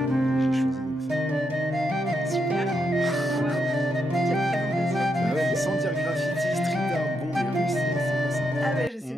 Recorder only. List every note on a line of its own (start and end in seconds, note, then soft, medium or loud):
0.09 0.85 C4 medium
1.10 1.32 D#5 loud
1.31 1.50 D5 loud
1.52 1.69 D#5 medium
1.72 1.93 F5 medium
1.92 2.05 G5 loud
2.06 2.14 F5 medium
2.13 2.31 D#5 loud
2.32 2.53 F5 medium
2.52 2.66 G5 loud
2.66 2.74 G5 medium
2.73 2.94 F5 loud
2.92 3.11 D#5 loud
3.12 3.54 D5 medium
3.53 3.75 D#5 medium
3.74 3.93 D5 loud
3.94 4.00 D#5 medium
4.13 4.35 F5 medium
4.34 4.55 G5 loud
4.54 4.74 D#5 medium
4.73 4.92 F5 medium
4.94 5.12 G5 loud
5.14 5.32 F5 medium
5.35 5.52 D#5 loud
5.55 5.91 D5 medium
5.95 6.17 D#5 medium
6.16 6.34 D5 medium
6.35 6.53 D#5 medium
6.55 6.77 F5 medium
6.75 6.97 G5 medium
6.95 7.14 D#5 medium
7.35 7.41 G5 loud
7.55 7.72 F5 medium
7.75 7.92 D#5 medium
7.95 8.36 D5 medium
8.34 8.53 D#5 medium
8.54 8.72 D5 loud
8.75 8.87 D#5 medium